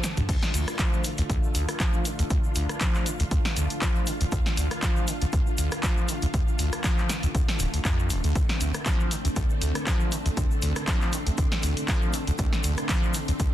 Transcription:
Already playing: D3 G3 A4
0.04 D3, snare, open hi-hat, shaker
0.17 D2, closed hi-hat, mid tom, shaker
0.29 D2 D3 A3 F4, kick, closed hi-hat, crash, shaker
0.42 snare, shaker
0.54 D2, open hi-hat, shaker
0.68 cross-stick, closed hi-hat, shaker
0.79 F3, kick, clap, closed hi-hat, shaker
0.93 shaker
1.04 D3, open hi-hat, shaker
1.18 D2, closed hi-hat, shaker
1.30 D2, kick, closed hi-hat, shaker
1.43 shaker
1.55 D2, open hi-hat, shaker
1.69 cross-stick, closed hi-hat, shaker
1.80 F3, kick, clap, closed hi-hat, shaker
1.93 shaker
2.05 D3, open hi-hat, shaker
2.19 D2, closed hi-hat, shaker
2.30 D2, kick, closed hi-hat, shaker
2.44 shaker
2.55 D2, open hi-hat, shaker
2.69 cross-stick, closed hi-hat, shaker
2.81 F3, kick, clap, closed hi-hat, shaker
2.95 clap, shaker
3.06 D3, open hi-hat, shaker
3.20 D2, closed hi-hat, shaker
3.31 D2, kick, closed hi-hat, shaker
3.45 snare, shaker
3.57 D2, open hi-hat, shaker
3.70 closed hi-hat, shaker
3.82 F3, kick, clap, closed hi-hat, shaker
3.96 shaker
4.07 D3, open hi-hat, shaker
4.21 D2, closed hi-hat, shaker
4.32 D2, kick, closed hi-hat, shaker
4.46 snare, shaker
4.57 D2, open hi-hat, shaker
4.71 cross-stick, closed hi-hat, shaker
4.82 F3, kick, clap, closed hi-hat, shaker
4.96 shaker
5.08 D3, open hi-hat, shaker
5.22 D2, closed hi-hat, shaker
5.33 D2, kick, closed hi-hat, shaker
5.47 shaker
5.58 D2, open hi-hat, shaker
5.71 cross-stick, closed hi-hat, shaker
5.83 F3, kick, clap, closed hi-hat, shaker
5.97 shaker
6.09 D3, open hi-hat, shaker
6.22 D2, closed hi-hat, shaker
6.34 D2, kick, closed hi-hat, shaker
6.48 shaker
6.59 D2, open hi-hat, shaker
6.72 cross-stick, closed hi-hat, shaker
6.84 F3, kick, clap, closed hi-hat, shaker
6.98 clap, shaker
7.09 D3, snare, open hi-hat, shaker
7.23 D2, closed hi-hat, shaker
7.35 D2, kick, closed hi-hat, shaker
7.48 snare, shaker
7.59 D1, open hi-hat, shaker
7.74 D2, closed hi-hat, shaker
7.85 F2, kick, clap, closed hi-hat, shaker
7.99 shaker
8.10 D1, open hi-hat, shaker
8.24 D2, closed hi-hat, shaker
8.35 C4, kick, closed hi-hat, shaker
8.49 snare, shaker
8.61 D2, open hi-hat, shaker
8.74 cross-stick, closed hi-hat, shaker
8.86 F3, kick, clap, closed hi-hat, shaker
9.00 shaker
9.11 D3, open hi-hat, shaker
9.25 D2, closed hi-hat, shaker
9.36 D2, kick, closed hi-hat, shaker
9.50 shaker
9.62 D2, open hi-hat, shaker
9.75 cross-stick, closed hi-hat, shaker
9.87 F3, kick, clap, closed hi-hat, shaker
10.00 shaker
10.12 D3, open hi-hat, shaker
10.26 D2, closed hi-hat, shaker
10.37 D2, kick, closed hi-hat, shaker
10.51 shaker
10.62 D2, open hi-hat, shaker
10.76 cross-stick, closed hi-hat, shaker
10.87 F3, kick, clap, closed hi-hat, shaker
11.01 clap, shaker
11.13 D3, open hi-hat, shaker
11.27 D2, closed hi-hat, shaker
11.38 D2, kick, closed hi-hat, shaker
11.52 snare, shaker
11.63 D2, open hi-hat, shaker
11.77 closed hi-hat, shaker
11.88 F3, kick, clap, closed hi-hat, shaker
12.02 shaker
12.13 D3, open hi-hat, shaker
12.27 D2, closed hi-hat, shaker
12.38 D2, kick, closed hi-hat, shaker
12.53 snare, shaker
12.64 D2, open hi-hat, shaker
12.77 cross-stick, closed hi-hat, shaker
12.89 F3, kick, clap, closed hi-hat, shaker
13.03 shaker
13.14 D3, open hi-hat, shaker
13.28 D2, closed hi-hat, shaker
13.40 D2, kick, closed hi-hat, shaker

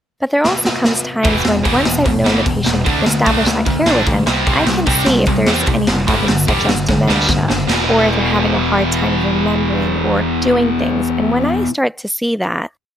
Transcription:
0.44 snare
0.65 snare
0.84 snare
1.23 E1 E2 B2 E3, kick, open hi-hat
1.44 E1 E2 B2, snare
1.64 E1 E2 B2 E3, kick, open hi-hat
1.85 E1 E2 B2, snare
2.05 E1 E2 B2, kick, open hi-hat
2.25 G1 E2 B2 E3, snare
2.45 E1 E2 B2, kick, open hi-hat
2.65 E1 E2 B2, snare
2.85 D2 D3 A3 D4, kick, open hi-hat
3.05 D2 D3 A3, snare
3.26 C2 D3 A3 D4, kick, open hi-hat
3.45 D2 D3 A3, snare
3.66 D2 D3 A3, kick, open hi-hat
3.86 A1 D3 A3 D4, snare
4.07 A1 D3 A3, kick, open hi-hat
4.26 C2 C3 G3 C4, snare
4.46 C2 C3 G3 C4, kick, open hi-hat
4.66 C2 C3 G3, snare
4.86 C2 C3 G3 C4, kick, open hi-hat
5.06 C2 C3 G3, snare
5.26 C2 C3 G3, kick, open hi-hat
5.46 E2 C3 G3 C4, snare
5.66 C2 C3 G3, kick, open hi-hat
5.87 F#1 C3 G3, snare
6.07 G1 G2 D3 G3, kick, open hi-hat
6.27 G1 G2 D3, snare
6.47 E1 G2 D3 G3, kick, open hi-hat
6.68 G1 G2 D3, snare
6.88 G1 G2 D3, kick, snare
7.08 D2 G2 D3 G3, snare
7.28 D2 G2 D3, kick, snare
7.49 F#1 G2 D3, snare
7.68 E1 E2 B2, snare, crash
7.72 E3

